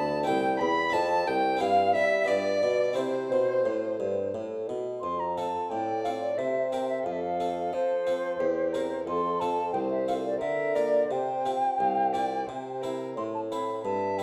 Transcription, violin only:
Already playing: A5
0.26 G5
0.60 B5
0.93 A5
1.27 G5
1.61 F5
1.96 E5
2.27 D5
2.96 C5
5.71 D5
6.38 C5
7.06 A4
8.40 G4
8.73 A#4
9.07 A4
9.74 C5
10.41 A#4
11.10 C5
11.79 F5
12.13 D5
12.47 C5
12.82 A#4
13.85 E5

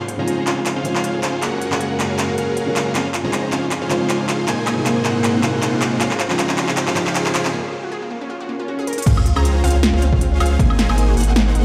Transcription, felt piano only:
0.17 C#3 F3 G#3 C4
0.21 D#4
0.83 C#3 F3 G#3 D#4 C5
1.70 C#3 F#3 G#3 A#3 F5
2.66 C#3 F#3 G#3 A#3 F#4
3.23 C#3 F3 G#3 C4
3.27 D#4
3.88 C#3 F3 G#3 D#4 C5
4.76 C3 F#3 G#3 A#3
4.80 D#4
5.41 C3 F#3 G#3 A#3 D#4
6.28 C#3 F3 G#3 C4
6.32 D#4
6.94 C#3 F3 G#3 D#4 C5

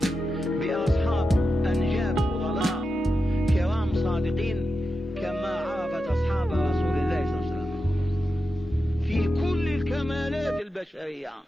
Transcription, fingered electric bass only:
Already playing: E1
0.88 D#1
1.31 E1
3.06 F#1
3.49 D#1
3.92 E1
6.10 D#1
6.54 E1
7.84 F#1
8.72 D#1
9.16 E1

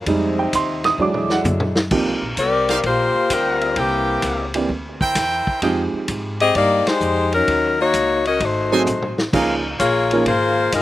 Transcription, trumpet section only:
2.69 D#4 G4 C5 F5
3.30 D#4 G4 C5 G5
3.76 E4 A#4 C5 G5
5.00 E4 A#4 C5 G5
5.62 F4 G#4 D#5 G5
8.72 F#4 A4 C5 G#5
9.34 D#4 A#4 C#5 F5

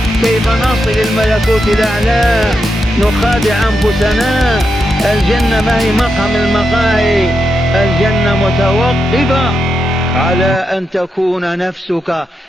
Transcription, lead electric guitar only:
0.46 C5
0.66 C5
1.24 D5
1.44 E5
1.84 C5
3.63 D5
4.13 D5
4.43 G5
5.99 E5

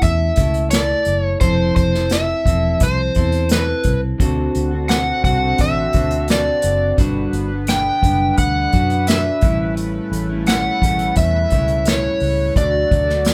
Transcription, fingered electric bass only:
0.02 E2
0.38 C#2
1.06 F#1
1.41 F1
1.77 F1
2.46 E1
2.81 C2
3.16 E2
3.85 C2
4.20 D2
4.56 D2
5.24 C2
5.59 A1
5.95 D2
6.64 F#1
6.98 G1
7.33 G1
8.03 F#1
8.38 D2
8.74 F#2
9.43 A1
10.12 A1
10.82 A1
11.17 E2
11.52 C#2
12.21 C#2
12.56 D2
12.92 D2

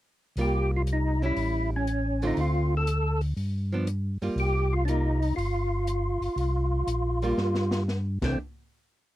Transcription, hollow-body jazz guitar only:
0.38 G3 A#3 F4
1.22 G3 C#4 E4
2.22 D3 A3 C4 F4
3.72 F3 B3 D4
4.22 G3 A#3 F4
4.88 G3 A#3 F4
7.23 G3 A#3 F4
8.23 E3 A3 D4

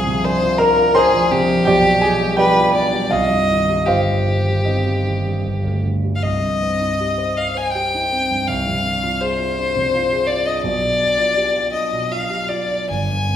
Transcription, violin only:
Already playing: G#4
0.24 C5
0.59 A#4
0.96 G#4
1.31 G4
2.39 B4
2.75 D5
3.11 D#5
3.86 G4
6.16 F5
6.23 D#5
7.37 F5
7.57 G#5
7.73 G5
8.47 F5
9.20 C5
10.27 D5
10.46 D#5
10.62 D5
11.73 D#5
12.12 F5
12.49 D5
12.91 G#5

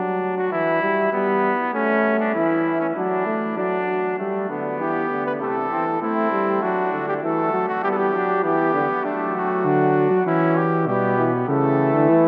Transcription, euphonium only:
Already playing: F#3
0.52 E3
0.82 G3
1.12 G3
1.74 A3
2.35 E3
2.96 F#3
3.26 A3
3.58 F#3
4.19 G3
4.49 D3
4.80 E3
5.10 D3
5.41 C3
5.71 E3
6.02 A3
6.32 G3
6.62 F#3
6.93 D3
7.23 E3
7.53 F#3
7.84 G3
8.14 F#3
8.44 E3
8.74 D3
9.05 F#3
10.88 G3
11.18 E3
11.48 E3

